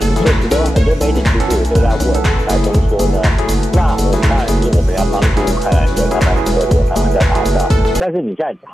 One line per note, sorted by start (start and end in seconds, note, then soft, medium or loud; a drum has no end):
0.00 0.20 F#1 medium
0.00 0.13 F#3 medium
0.00 0.13 A3 medium
0.00 0.13 E4 medium
0.00 0.50 E4 medium
0.00 0.50 F#4 medium
0.00 0.13 A4 medium
0.00 0.50 A4 medium
0.00 0.41 A4 medium
0.00 8.00 B4 medium
0.00 8.00 E5 medium
0.00 8.00 G#5 medium
0.00 closed hi-hat medium
0.00 open hi-hat loud
0.00 shaker medium
0.16 0.40 F#3 medium
0.16 0.40 A3 medium
0.16 0.40 E4 medium
0.16 0.41 G#4 medium
0.16 snare soft
0.16 closed hi-hat medium
0.16 shaker soft
0.26 kick loud
0.26 snare loud
0.26 clap loud
0.26 closed hi-hat medium
0.26 shaker medium
0.41 snare medium
0.41 shaker soft
0.51 0.70 B1 medium
0.51 0.68 E3 medium
0.51 2.48 A3 medium
0.51 0.68 B3 medium
0.51 2.48 C#4 medium
0.51 0.68 C#4 medium
0.51 6.67 E4 medium
0.51 0.68 A4 medium
0.51 0.68 B4 medium
0.51 2.48 B4 medium
0.51 closed hi-hat medium
0.51 open hi-hat medium
0.51 shaker medium
0.66 closed hi-hat medium
0.66 shaker soft
0.76 0.92 C#5 medium
0.76 kick loud
0.76 closed hi-hat medium
0.76 open hi-hat medium
0.76 shaker medium
0.91 shaker soft
1.01 1.19 B1 medium
1.01 1.17 E3 medium
1.01 1.18 B3 medium
1.01 1.18 C#4 medium
1.01 1.18 A4 medium
1.01 closed hi-hat medium
1.01 open hi-hat loud
1.01 shaker medium
1.15 snare soft
1.15 shaker soft
1.25 kick loud
1.25 snare loud
1.25 clap loud
1.25 closed hi-hat medium
1.25 shaker soft
1.40 1.54 E3 medium
1.40 1.54 B3 medium
1.40 1.54 C#4 medium
1.40 1.54 A4 loud
1.40 snare soft
1.40 closed hi-hat medium
1.40 shaker soft
1.50 1.69 B1 medium
1.50 closed hi-hat medium
1.50 open hi-hat medium
1.50 shaker medium
1.64 closed hi-hat soft
1.64 closed hi-hat medium
1.64 shaker soft
1.75 2.11 E3 medium
1.75 2.11 B3 medium
1.75 2.11 C#4 medium
1.75 2.11 B4 medium
1.75 kick loud
1.75 closed hi-hat medium
1.75 shaker medium
1.90 snare soft
1.90 shaker soft
2.00 2.18 B1 medium
2.00 closed hi-hat medium
2.00 open hi-hat loud
2.00 shaker medium
2.14 2.39 E3 medium
2.14 2.39 B3 medium
2.14 2.39 C#4 medium
2.14 2.39 A4 medium
2.14 closed hi-hat medium
2.14 shaker soft
2.24 2.55 A4 medium
2.24 kick loud
2.24 snare loud
2.24 clap loud
2.24 closed hi-hat medium
2.24 shaker medium
2.39 closed hi-hat soft
2.39 shaker soft
2.49 2.68 F#1 medium
2.49 2.66 F#3 medium
2.49 2.66 A3 medium
2.49 6.67 A3 medium
2.49 2.66 E4 medium
2.49 4.71 F#4 medium
2.49 2.67 G#4 medium
2.49 4.71 A4 medium
2.49 snare loud
2.49 closed hi-hat medium
2.49 open hi-hat medium
2.49 shaker medium
2.64 closed hi-hat medium
2.64 shaker soft
2.74 kick loud
2.74 closed hi-hat medium
2.74 shaker medium
2.89 shaker soft
2.99 3.18 F#1 medium
2.99 3.16 F#3 medium
2.99 3.16 A3 medium
2.99 3.16 E4 medium
2.99 3.16 G#4 medium
2.99 closed hi-hat medium
2.99 open hi-hat loud
2.99 shaker medium
3.14 shaker soft
3.24 kick loud
3.24 snare loud
3.24 clap loud
3.24 closed hi-hat medium
3.24 shaker soft
3.38 3.52 F#3 medium
3.38 3.52 A3 medium
3.38 3.52 E4 medium
3.38 3.52 G#4 loud
3.38 closed hi-hat medium
3.38 shaker soft
3.48 3.67 F#1 medium
3.48 closed hi-hat medium
3.48 open hi-hat medium
3.48 shaker loud
3.63 closed hi-hat soft
3.63 shaker soft
3.73 4.09 F#3 medium
3.73 4.09 A3 medium
3.73 4.09 E4 medium
3.73 4.10 A4 medium
3.73 kick loud
3.73 closed hi-hat medium
3.73 shaker medium
3.88 snare soft
3.88 shaker soft
3.98 4.17 F#1 medium
3.98 closed hi-hat medium
3.98 open hi-hat loud
3.98 shaker loud
4.12 4.37 F#3 medium
4.12 4.37 A3 medium
4.12 4.37 E4 medium
4.12 4.37 G#4 medium
4.12 snare soft
4.12 closed hi-hat soft
4.12 shaker soft
4.23 kick loud
4.23 snare loud
4.23 clap loud
4.23 closed hi-hat medium
4.23 shaker medium
4.38 snare medium
4.38 shaker soft
4.48 4.66 F#1 medium
4.48 4.65 F#3 medium
4.48 4.65 A3 medium
4.48 4.65 E4 medium
4.48 4.65 G#4 medium
4.48 closed hi-hat medium
4.48 open hi-hat medium
4.48 shaker medium
4.62 closed hi-hat medium
4.62 shaker soft
4.73 8.00 F#4 medium
4.73 6.69 C#5 medium
4.73 kick loud
4.73 closed hi-hat medium
4.73 open hi-hat medium
4.73 shaker medium
4.88 shaker soft
4.97 5.16 E1 loud
4.97 5.14 F#3 medium
4.97 5.14 C#4 medium
4.97 5.14 E4 medium
4.97 5.14 G#4 medium
4.97 closed hi-hat medium
4.97 open hi-hat loud
4.97 shaker medium
5.12 snare soft
5.12 shaker soft
5.22 kick loud
5.22 snare loud
5.22 clap loud
5.22 closed hi-hat medium
5.22 shaker medium
5.36 5.50 F#3 medium
5.36 5.50 C#4 medium
5.36 5.50 E4 medium
5.36 5.51 G#4 loud
5.36 snare soft
5.36 closed hi-hat soft
5.36 shaker soft
5.47 5.66 E1 medium
5.47 closed hi-hat medium
5.47 open hi-hat medium
5.47 shaker medium
5.61 closed hi-hat soft
5.61 shaker soft
5.72 6.08 F#3 medium
5.72 6.08 C#4 medium
5.72 6.08 E4 medium
5.72 6.08 B4 medium
5.72 kick loud
5.72 closed hi-hat medium
5.72 shaker medium
5.86 snare soft
5.86 shaker soft
5.96 6.15 E1 medium
5.96 closed hi-hat medium
5.96 open hi-hat loud
5.96 shaker medium
6.11 6.32 F#3 medium
6.11 6.32 C#4 medium
6.11 6.33 E4 medium
6.11 6.33 G#4 loud
6.11 closed hi-hat soft
6.11 shaker soft
6.21 kick loud
6.21 snare loud
6.21 clap loud
6.21 closed hi-hat medium
6.21 shaker medium
6.36 6.49 F#3 medium
6.36 6.49 C#4 medium
6.36 6.50 E4 medium
6.36 6.50 G#4 medium
6.36 closed hi-hat soft
6.36 shaker soft
6.46 6.65 E1 loud
6.46 closed hi-hat medium
6.46 open hi-hat medium
6.46 shaker loud
6.61 closed hi-hat medium
6.61 shaker soft
6.71 8.00 E4 medium
6.71 8.00 A4 medium
6.71 kick loud
6.71 closed hi-hat medium
6.71 shaker medium
6.86 shaker soft
6.95 7.14 F#1 medium
6.95 7.12 F#3 medium
6.95 7.13 A3 medium
6.95 7.13 E4 medium
6.95 7.13 G#4 medium
6.95 closed hi-hat medium
6.95 open hi-hat loud
6.95 shaker medium
7.11 shaker soft
7.21 kick loud
7.21 snare loud
7.21 clap loud
7.21 closed hi-hat medium
7.21 shaker medium
7.35 7.49 F#3 loud
7.35 7.49 A3 medium
7.35 7.49 E4 medium
7.35 7.49 G#4 loud
7.35 closed hi-hat medium
7.35 shaker soft
7.45 7.64 F#1 medium
7.45 closed hi-hat medium
7.45 open hi-hat medium
7.45 shaker medium
7.59 closed hi-hat soft
7.59 shaker soft
7.70 8.00 F#3 medium
7.70 8.00 A3 medium
7.70 8.00 E4 medium
7.70 7.80 A4 medium
7.70 8.00 A4 medium
7.70 kick loud
7.70 closed hi-hat medium
7.70 shaker medium
7.85 7.91 A4 medium
7.85 snare soft
7.85 shaker soft
7.95 8.00 F#1 medium
7.95 8.00 A4 loud
7.95 closed hi-hat medium
7.95 open hi-hat loud
7.95 shaker medium